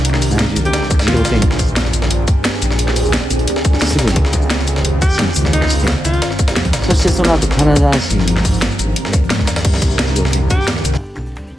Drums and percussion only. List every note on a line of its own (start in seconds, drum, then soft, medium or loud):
0.05 closed hi-hat loud
0.05 closed hi-hat medium
0.14 snare medium
0.14 snare soft
0.22 closed hi-hat medium
0.22 open hi-hat medium
0.22 shaker medium
0.31 shaker soft
0.39 snare loud
0.39 closed hi-hat medium
0.39 closed hi-hat loud
0.56 closed hi-hat medium
0.56 shaker medium
0.65 closed hi-hat soft
0.73 snare loud
0.73 closed hi-hat medium
0.73 closed hi-hat loud
0.82 snare soft
0.91 kick loud
0.91 closed hi-hat medium
0.91 shaker medium
0.99 snare loud
0.99 closed hi-hat medium
1.08 snare loud
1.08 snare soft
1.08 closed hi-hat loud
1.17 kick medium
1.17 closed hi-hat medium
1.25 snare loud
1.25 closed hi-hat medium
1.25 shaker medium
1.34 snare soft
1.42 kick loud
1.42 closed hi-hat medium
1.42 closed hi-hat loud
1.51 snare medium
1.59 kick medium
1.59 closed hi-hat medium
1.59 shaker medium
1.68 shaker soft
1.76 snare loud
1.76 closed hi-hat medium
1.76 closed hi-hat loud
1.85 snare soft
1.93 closed hi-hat medium
1.93 shaker medium
2.02 snare medium
2.10 closed hi-hat medium
2.10 closed hi-hat loud
2.28 kick loud
2.28 closed hi-hat medium
2.28 shaker medium
2.45 snare loud
2.45 closed hi-hat medium
2.54 snare soft
2.62 closed hi-hat medium
2.62 shaker medium
2.71 snare soft
2.79 closed hi-hat medium
2.88 snare soft
2.96 closed hi-hat medium
2.96 open hi-hat medium
2.96 shaker medium
3.05 shaker soft
3.13 snare loud
3.13 closed hi-hat medium
3.30 closed hi-hat medium
3.30 shaker medium
3.39 closed hi-hat soft
3.47 closed hi-hat medium
3.56 snare medium
3.65 kick loud
3.65 closed hi-hat medium
3.65 shaker medium
3.73 snare soft
3.82 snare loud
3.82 closed hi-hat medium
3.90 kick medium
3.90 snare medium
3.99 snare loud
3.99 closed hi-hat medium
3.99 shaker medium
4.08 snare loud
4.08 closed hi-hat medium
4.16 kick loud
4.16 closed hi-hat medium
4.25 snare medium
4.33 kick medium
4.33 closed hi-hat medium
4.33 shaker medium
4.42 shaker soft
4.50 snare loud
4.50 closed hi-hat medium
4.59 snare soft
4.67 closed hi-hat medium
4.67 shaker medium
4.76 snare medium
4.85 closed hi-hat medium
5.02 kick loud
5.02 closed hi-hat medium
5.02 shaker medium
5.19 snare loud
5.19 closed hi-hat medium
5.28 snare soft
5.36 closed hi-hat medium
5.36 shaker medium
5.45 snare soft
5.53 closed hi-hat medium
5.62 snare soft
5.70 closed hi-hat medium
5.70 open hi-hat medium
5.70 shaker medium
5.79 shaker soft
5.88 snare loud
5.88 closed hi-hat medium
6.05 closed hi-hat medium
6.05 shaker medium
6.14 closed hi-hat soft
6.22 snare loud
6.22 closed hi-hat medium
6.31 snare soft
6.39 kick loud
6.39 closed hi-hat medium
6.39 shaker medium
6.48 snare loud
6.48 closed hi-hat medium
6.56 snare soft
6.56 snare loud
6.56 closed hi-hat medium
6.65 kick medium
6.65 closed hi-hat medium
6.73 snare loud
6.73 closed hi-hat medium
6.73 shaker medium
6.82 snare soft
6.90 kick loud
6.90 closed hi-hat medium
6.99 snare medium
7.07 kick medium
7.07 closed hi-hat medium
7.07 shaker medium
7.17 shaker soft
7.25 snare loud
7.25 closed hi-hat medium
7.34 snare soft
7.42 closed hi-hat medium
7.42 shaker medium
7.51 snare medium
7.59 closed hi-hat medium
7.76 kick loud
7.76 closed hi-hat medium
7.76 shaker medium
7.93 snare loud
7.93 closed hi-hat medium
8.02 snare soft
8.10 closed hi-hat medium
8.10 shaker medium
8.19 snare soft
8.28 closed hi-hat medium
8.28 closed hi-hat loud
8.36 snare soft
8.45 kick medium
8.45 closed hi-hat medium
8.45 open hi-hat medium
8.45 shaker medium
8.54 shaker soft
8.62 snare loud
8.62 closed hi-hat medium
8.62 closed hi-hat loud
8.71 shaker soft
8.79 closed hi-hat medium
8.79 shaker medium
8.96 closed hi-hat medium
8.96 closed hi-hat loud
9.05 snare medium
9.13 kick loud
9.13 closed hi-hat medium
9.13 shaker medium
9.30 snare loud
9.30 closed hi-hat medium
9.30 closed hi-hat loud
9.39 kick medium
9.39 snare soft
9.47 snare loud
9.47 closed hi-hat medium
9.47 shaker medium
9.56 snare loud
9.56 closed hi-hat medium
9.65 kick loud
9.65 closed hi-hat loud
9.65 closed hi-hat medium
9.65 crash medium
9.74 snare medium
9.82 kick medium
9.82 closed hi-hat medium
9.82 shaker medium
9.91 shaker soft
9.99 snare loud
9.99 closed hi-hat medium
9.99 closed hi-hat loud
10.08 snare soft
10.16 closed hi-hat medium
10.16 shaker medium
10.25 snare medium
10.33 closed hi-hat loud
10.33 closed hi-hat medium
10.50 kick loud
10.50 closed hi-hat medium
10.50 shaker medium
10.68 snare loud
10.68 closed hi-hat medium
10.68 closed hi-hat loud
10.77 snare soft
10.85 closed hi-hat medium
10.85 shaker medium
10.94 snare soft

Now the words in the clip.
在住じゃないわ事業展開してる方、うん。まあ、すぐにこれ申請をしてそしてその後金沢市にで、えー、事業展開してる方